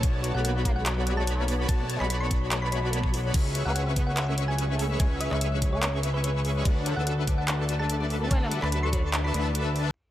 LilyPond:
<<
  \new Staff \with { instrumentName = "Synth pluck" } { \time 4/4 \key b \dorian \tempo 4 = 145 r8. fis''16 fis''16 r8 fis''16 r8. a''16 r4 | a''16 r8 b''16 b''16 cis'''16 r8. b''16 b''16 r4 r16 | r8. fis''16 fis''16 r8 fis''16 r8. gis''16 r4 | gis''16 r16 e''16 e''4 cis''16 cis''16 r8 b'16 b'16 r8. |
r8. fis''16 fis''16 r8 fis''16 r8. a''16 r4 | a''16 r8 b''16 b''16 cis'''16 r8. b''16 b''16 r4 r16 | }
  \new Staff \with { instrumentName = "Analog polysynth" } { \time 4/4 \key b \dorian <b fis' cis'' d'' a''>8. <b fis' cis'' d'' b''>2.~ <b fis' cis'' d'' b''>16 | <b fis' cis'' d'' a''>8. <b fis' cis'' d'' b''>2.~ <b fis' cis'' d'' b''>16 | <cis' gis' b' e'' cis'''>8. <cis' gis' b' e'' cis'''>2.~ <cis' gis' b' e'' cis'''>16 | <cis' gis' b' e'' cis'''>8. <cis' gis' b' e'' cis'''>2.~ <cis' gis' b' e'' cis'''>16 |
<d' a' b' e'' fis''>8. <d' a' b' e'' a''>2.~ <d' a' b' e'' a''>16 | <d' a' b' e'' fis''>8. <d' a' b' e'' a''>4.~ <d' a' b' e'' a''>16 <d' a' b' e'' a''>4. | }
  \new Staff \with { instrumentName = "Harp" } { \time 4/4 \key b \dorian b'16 cis''16 b'16 a'16 fis'16 a'16 b'16 cis''16 b'16 a'16 fis'16 a'16 b'16 cis''16 b'16 a'16 | fis'16 a'16 b'16 cis''16 b'16 a'16 fis'16 a'16 b'16 cis''16 cis''16 a''16 a'16 cis''16 a'16 fis'16 | gis'16 b'16 e''16 e''16 cis''16 b'16 gis'16 b'16 e''16 e''16 cis''16 b'16 gis'16 b'16 e''16 e''16 | cis''16 b'16 gis'16 b'16 e''16 e''16 cis''16 b'16 gis'16 b'16 e''16 e''16 cis''16 b'16 gis'16 b'16 |
d''16 d''16 b'16 a'16 fis'16 a'16 d''16 d''16 b'16 a'16 fis'16 a'16 d''16 d''16 b'16 a'16 | fis'16 a'16 d''16 d''16 b'16 a'16 fis'16 a'16 d''16 d''16 fis''16 d''16 fis'16 e''16 d''16 e''16 | }
  \new Staff \with { instrumentName = "Analog synth bass" } { \clef bass \time 4/4 \key b \dorian b,,8. b,,2.~ b,,16 | b,,8. b,,2.~ b,,16 | cis,8. cis,2.~ cis,16 | cis,8. cis,2.~ cis,16 |
d,8. d,2.~ d,16 | d,8. d,4.~ d,16 d,4. | }
  \new DrumStaff \with { instrumentName = "Drums" } \drummode { \time 4/4 <hh bd>8 hh8 hh8 <hh bd>8 <hc hh>8 hh8 hh8 hho8 | <hh bd>8 hh16 hc16 hh8 <hh bd>8 <hc hh>8 hh8 hh16 bd16 hho8 | <cymc hh bd>8 hh8 hh8 <hh bd>8 <hc hh>8 hh8 hh8 hho8 | <hh bd>8 hh16 hc16 hh8 <hh bd>8 <hc hh>8 hh8 hh8 hho8 |
<hh bd>8 hh8 hh8 <hh bd>8 <hc hh>8 hh8 hh8 hho8 | <hh bd>8 hh16 hc16 hh8 <hh bd>8 <hc hh>8 hh8 hh8 hho8 | }
>>